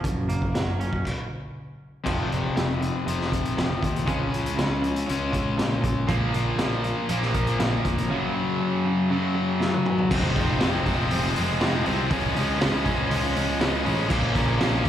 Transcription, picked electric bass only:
0.04 F#1
0.29 F#1
0.55 F#1
0.80 F#1
2.06 F1
2.32 F1
2.56 F1
3.07 F1
3.57 F1
3.83 D#2
4.08 C#2
4.33 C#2
4.60 C#2
5.10 C#2
5.60 A#2
6.09 A#1
6.35 A#1
6.60 A#1
7.09 A#1
7.61 A#1
7.85 F1
10.11 F1
10.36 F1
10.63 F1
10.86 F1
11.13 F1
11.38 F1
11.62 F1
11.87 C2
12.11 C#2
12.37 C#2
12.62 C#2
12.86 C#2
13.11 C#2
13.37 C#2
13.62 C#2
13.87 A1
14.11 A#1
14.35 A#1
14.61 A#1

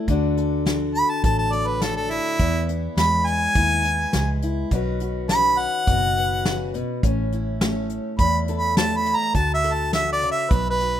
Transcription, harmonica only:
0.95 B5
1.10 A5
1.24 A5
1.39 A5
1.53 D5
1.67 B4
1.82 A4
1.96 A4
2.11 E4
2.98 B5
3.27 G#5
5.30 B5
5.59 F#5
8.19 B5
8.58 B5
8.78 A5
8.96 B5
9.16 A#5
9.35 A5
9.54 E5
9.74 A5
9.94 E5
10.12 D5
10.32 E5
10.52 B4
10.70 B4

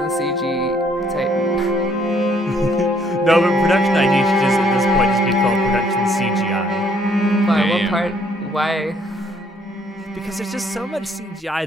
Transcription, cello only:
0.97 G3
1.90 G#3
3.29 G3
6.68 G3
6.92 G#3
7.66 G3
7.88 F3
8.62 G3
8.85 F3
9.55 G3

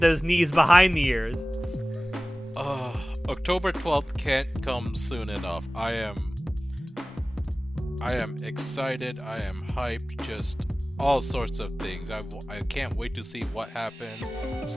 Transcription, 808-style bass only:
0.03 E1
0.33 G2
0.73 E1
0.93 E1
1.03 E1
1.34 A1
1.64 A1
1.74 A2
2.95 A1
3.15 C2
3.25 A1
3.95 A1
4.15 A1
4.25 A1
4.46 C2
4.56 C2
4.76 G2
4.86 C2
4.96 C2
6.17 C2
6.37 E3
6.47 C2
6.77 E3
7.17 C2
7.38 C2
7.48 C2
7.78 D2
8.08 D2
8.18 D3
9.39 D2
9.59 F#2
9.69 D2
10.40 D2
10.60 D2
10.70 D2
10.90 F#2
11.00 E1
11.20 B1
11.30 E1
11.40 E1
12.61 E1
12.81 G2
12.91 E1
13.11 G2
14.22 A1
14.52 A1
14.62 A2

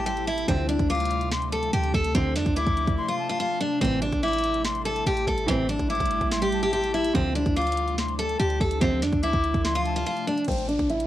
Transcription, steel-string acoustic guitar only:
0.06 G4
0.27 E4
0.48 C4
0.69 D4
0.90 F4
1.52 A4
1.73 G4
1.94 A4
2.15 C4
2.36 D4
2.57 E4
3.09 F4
3.30 F4
3.40 F4
3.61 D4
3.81 C4
4.02 D4
4.23 E4
4.85 A4
5.07 G4
5.27 A4
5.48 C4
5.69 D4
5.90 E4
6.42 G4
6.63 G4
6.73 G4
6.94 E4
7.15 C4
7.35 D4
7.57 F4
8.19 A4
8.40 G4
8.61 A4
8.81 C4
9.02 D4
9.23 E4
9.75 F4
9.96 F4
10.07 F4
10.27 D4
10.48 C4
10.69 D4
10.90 E4

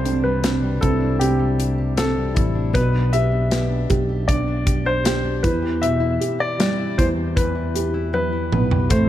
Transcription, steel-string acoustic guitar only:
Already playing: C3 G3
0.05 D4
0.25 G3
0.43 D4
0.63 G3
0.81 E4
1.00 D4
1.20 C3
1.39 G3
1.59 D4
1.78 G3
1.97 D4
2.16 G3
2.35 E4
2.55 D4
2.73 B3
2.93 D4
3.12 G4
3.32 D4
3.51 G4
3.69 D4
4.09 G4
4.48 D4
4.66 G4
4.86 D4
5.04 G4
5.25 D4
5.43 E3
5.62 G4
5.81 E3
6.00 E4
6.20 G4
6.39 E4
6.59 G4
6.78 E4
7.17 G4
7.36 E3
7.55 E4
7.74 G4
7.94 E4
8.13 G4
8.32 E4
8.52 B4
8.70 G4
8.90 A3

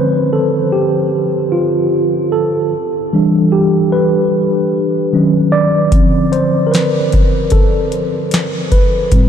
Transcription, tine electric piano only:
Already playing: D3 F3 C4 B4
0.33 A4
0.72 G4
1.52 F4
2.32 A4
3.13 E3 G3 D4
3.52 G4
3.92 B4
5.13 D#3 F#3 C#4
5.52 D5
5.93 D3 F3 C4
6.32 C5
6.67 A#4
6.72 B4
7.52 A4
8.72 B4
9.13 A2 G3 C4

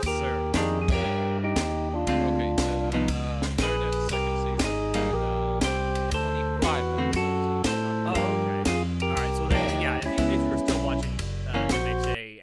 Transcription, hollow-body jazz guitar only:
0.55 D#3 A#3 D4 G4
2.07 D3 G#3 C4 F4
2.93 F3 B3 D#4
4.94 G3 A#3 D#4
6.97 D3 A3 C4 F#4
8.15 F3 A#3 D4
9.50 F3 A#3 D4
10.17 G#3 B3 E4
11.54 E3 A#3 C#4

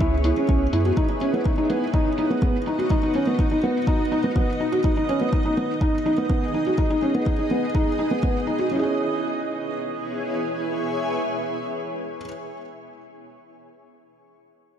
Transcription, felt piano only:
0.01 E4
0.25 E4
0.37 C#4
0.49 C#4
0.73 E4
0.85 F#4
0.97 D#4
1.09 D#4
1.21 C#4
1.34 B3
1.46 D#4
1.58 D#4
1.70 B3
1.94 D#4
2.18 D#4
2.30 B3
2.43 B3
2.67 D#4
2.79 F#4
2.91 D#4
3.03 D#4
3.15 C#4
3.27 B3
3.39 D#4
3.51 D#4
3.64 B3
3.88 D#4
4.12 D#4
4.24 B3
4.36 B3
4.60 D#4
4.72 F#4
4.85 D#4
4.97 D#4
5.09 C#4
5.21 B3
5.33 D#4
5.45 D#4
5.57 B3
5.81 D#4
6.06 D#4
6.18 B3
6.30 B3
6.54 D#4
6.67 F#4
6.78 D#4
6.90 D#4
7.02 C#4
7.15 B3
7.26 D#4
7.39 D#4
7.51 B3
7.75 D#4
7.99 D#4
8.11 B3
8.23 B3
8.47 D#4
8.59 F#4
8.71 C#4 E4
8.79 G#4
8.83 C#5

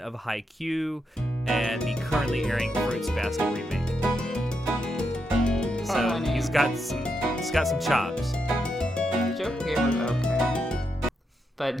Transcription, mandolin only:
1.48 B3 F#4 D#5 B5
2.12 B3 F#4 D#5 B5
2.75 B3 G#4 D#5 G#5
3.38 B3 G#4 D#5 G#5
4.02 B3 E4 B4 G#5
4.66 B3 E4 B4 G#5
5.30 A#3 F#4 C#5 F#5
5.94 A#3 F#4 C#5 F#5
6.58 B3 F#4 D#5 B5
7.21 B3 F#4 D#5 B5
7.85 B3 E4 B4 G#5
8.48 B3 E4 B4 G#5
9.12 A#3 F#4 C#5 F#5
9.75 A#3 F#4 C#5 F#5
10.39 B3 F#4 D#5 B5
11.02 B3 F#4 D#5 B5

